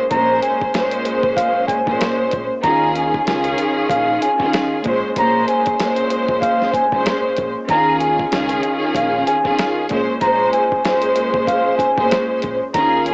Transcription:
0.10 fingered electric bass A#1, string section A#2 G#3 C#4 C5, muted trumpet A#5, kick, closed hi-hat
0.42 muted trumpet G#5, closed hi-hat
0.62 kick
0.74 string section A#2 G#3 C#4 C5, snare, closed hi-hat
0.91 closed hi-hat
1.05 closed hi-hat
1.23 fingered electric bass A#1, kick
1.37 muted trumpet F5, kick, closed hi-hat
1.67 muted trumpet G#5, kick, closed hi-hat
1.85 fingered electric bass G#1, string section A#2 G#3 C#4 C5, kick
2.01 snare, closed hi-hat
2.31 fingered electric bass A#1, kick, closed hi-hat
2.63 fingered electric bass D#2, string section D#3 C#4 F4 G#4, muted trumpet A#5, kick, closed hi-hat
2.95 muted trumpet G#5, closed hi-hat
3.14 kick
3.25 fingered electric bass C#2, string section D#3 C#4 F4 G#4, snare, closed hi-hat
3.44 closed hi-hat
3.58 closed hi-hat
3.89 fingered electric bass A#1, muted trumpet F5, kick, closed hi-hat
4.22 muted trumpet G#5, closed hi-hat
4.38 string section D#3 C#4 F4 G#4, kick
4.53 snare, closed hi-hat
4.84 fingered electric bass A#1, string section A#2 G#3 C#4 C5, kick, closed hi-hat
5.16 fingered electric bass A#1, string section A#2 G#3 C#4 C5, muted trumpet A#5, kick, closed hi-hat
5.48 muted trumpet G#5, closed hi-hat
5.66 kick, closed hi-hat
5.79 string section A#2 G#3 C#4 C5, snare, closed hi-hat
5.96 closed hi-hat
6.10 closed hi-hat
6.29 fingered electric bass A#1, kick
6.41 muted trumpet F5, kick, closed hi-hat
6.62 snare
6.73 muted trumpet G#5, kick, closed hi-hat
6.91 fingered electric bass G#1, string section A#2 G#3 C#4 C5, kick
7.06 snare, closed hi-hat
7.37 fingered electric bass A#1, kick, closed hi-hat
7.68 fingered electric bass D#2, string section D#3 C#4 F4 G#4, muted trumpet A#5, kick, closed hi-hat
8.00 muted trumpet G#5, closed hi-hat
8.19 kick
8.30 fingered electric bass C#2, string section D#3 C#4 F4 G#4, snare, closed hi-hat
8.49 closed hi-hat
8.63 closed hi-hat
8.95 fingered electric bass A#1, muted trumpet F5, kick, closed hi-hat
9.27 muted trumpet G#5, closed hi-hat
9.43 string section D#3 C#4 F4 G#4, kick
9.59 snare, closed hi-hat
9.89 fingered electric bass A#1, string section A#2 G#3 C#4 C5, kick, closed hi-hat
10.21 fingered electric bass A#1, string section A#2 G#3 C#4 C5, muted trumpet A#5, kick, closed hi-hat
10.52 muted trumpet G#5, closed hi-hat
10.72 kick
10.84 string section A#2 G#3 C#4 C5, snare, closed hi-hat
11.02 closed hi-hat
11.16 closed hi-hat
11.34 fingered electric bass A#1, kick
11.47 muted trumpet F5, kick, closed hi-hat
11.78 muted trumpet G#5, kick, closed hi-hat
11.96 fingered electric bass G#1, string section A#2 G#3 C#4 C5, kick
12.11 snare, closed hi-hat
12.42 fingered electric bass A#1, kick, closed hi-hat
12.73 fingered electric bass D#2, string section D#3 C#4 F4 G#4, muted trumpet A#5, kick, closed hi-hat
13.06 muted trumpet G#5, closed hi-hat

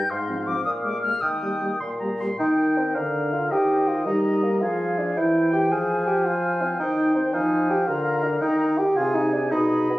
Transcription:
Already playing: oboe G5, flute G6
0.10 bassoon G#2, oboe F5, flute C6
0.29 french horn F3, clarinet C4
0.47 french horn F3, clarinet C4, flute D6
0.65 bassoon A#2, flute D#6
0.84 french horn G#3, clarinet A#3, flute D6
1.03 french horn G#3, clarinet A#3, flute F6
1.21 bassoon D#3, oboe G5, flute D#6
1.42 french horn G3, clarinet A#3
1.61 french horn G3, clarinet A#3
1.80 bassoon A#2, oboe C6
2.00 french horn G3, clarinet A#3, oboe A#5
2.19 french horn G3, clarinet A#3, oboe C6
2.39 french horn D#3, bassoon D#4, clarinet A#4, oboe G5, flute G5
2.77 bassoon C4
2.94 french horn D3, bassoon D4, oboe F5, flute A#5
3.33 bassoon F4
3.51 french horn D#3, bassoon G4, clarinet C5, oboe D#5, flute G5
3.88 bassoon F4
4.06 french horn G3, bassoon D#4, clarinet A#4, flute A#5
4.43 bassoon A#3
4.62 french horn F3, bassoon F4, clarinet G#4, flute F5, oboe G#5
4.99 bassoon D4
5.17 french horn E3, bassoon E4, clarinet C5, oboe G5, flute G5
5.53 bassoon G4
5.71 french horn F3, bassoon G#4, oboe F5, flute G#5
6.07 bassoon G4
6.25 bassoon F4, flute G#5
6.62 bassoon C4
6.79 french horn D#3, bassoon D#4, oboe G5, flute G5
7.16 bassoon C4
7.33 french horn F3, bassoon D#4, clarinet C5, oboe F5, flute G#5
7.70 bassoon G4
7.87 french horn D3, bassoon F4, clarinet A#4, flute A#5
8.23 bassoon D4
8.41 french horn D#3, bassoon D#4, clarinet A#4, oboe G5, flute A#5
8.78 bassoon G4
8.96 french horn C3, bassoon F4, clarinet G#4, oboe G#5, flute G#5
9.15 bassoon D#4
9.33 bassoon D4
9.51 french horn B2, bassoon D#4, clarinet G#4, oboe D#5, flute B5
9.90 bassoon B3

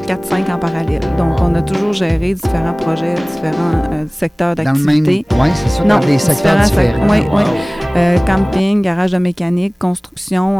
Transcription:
Already playing: grand piano F3 G3 A#3 D4 G4
0.30 grand piano F3 G3 A#3 D4 G4, snare, closed hi-hat
0.67 closed hi-hat
0.87 upright bass A#1, kick
1.01 upright bass C2, grand piano E3 G3 A#3 C4 G4, closed hi-hat
1.37 upright bass D2, kick, closed hi-hat
1.74 snare, closed hi-hat
1.94 closed hi-hat
2.10 upright bass C2, kick, closed hi-hat
2.43 grand piano C2 E3 G3 A3 C4 G4, kick, closed hi-hat
2.80 grand piano C2 E3 G3 A3 C4 G4, closed hi-hat
3.16 snare, closed hi-hat
3.37 closed hi-hat
3.51 grand piano D3 G3 A3 C4 G4, open hi-hat
3.71 grand piano D3 G3 A3 C4 G4, kick
5.30 upright bass G1, grand piano F3 G3 A#3 D4 G4, violin section A#3 A#4, string section G4 D5 F5 A#5, kick, closed hi-hat, crash, shaker
5.51 closed hi-hat
5.66 violin section C4 C5, kick, closed hi-hat, shaker
6.01 grand piano F3 G3 A#3 D4 G4, snare, closed hi-hat, shaker
6.38 violin section D4 D5, closed hi-hat, shaker
6.59 upright bass A#1, kick
6.72 upright bass C2, saxophone section E3 C4 G4, grand piano E3 G3 A#3 C4 G4, violin section E4 E5, string section C5 E5, kick, closed hi-hat, shaker
7.09 upright bass D2, closed hi-hat, shaker
7.30 violin section D4 D5
7.45 violin section E4 E5, snare, closed hi-hat, shaker
7.80 upright bass C2, saxophone section E3 C4 G4, closed hi-hat, shaker
8.15 grand piano C2 E3 G3 A3 C4 G4, upright bass C2, string section A5, kick, closed hi-hat, shaker
8.37 closed hi-hat
8.51 grand piano C2 E3 G3 A3 C4 G4, closed hi-hat, shaker

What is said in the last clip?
4-5 en parallèle. Donc, Wow. on a toujours géré différents projets, différents euh, secteurs Dans le d'activité. même. Oui, c'est ça, Non, dans des secteurs différents oui, oui. Euh, camping, garage de mécanique, construction.